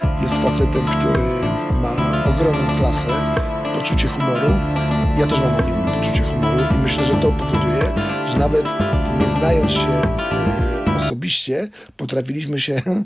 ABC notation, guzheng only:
X:1
M:4/4
L:1/16
Q:"Swing 16ths" 1/4=108
K:Dm
V:1 name="Guzheng"
D2 D D2 D E4 D z3 E F | D2 D D2 D E4 D z3 E F | D2 D D2 D E4 D z3 E F | D2 D D2 D E3 F D z3 E F |
D2 D D2 D E3 F D z3 E F |]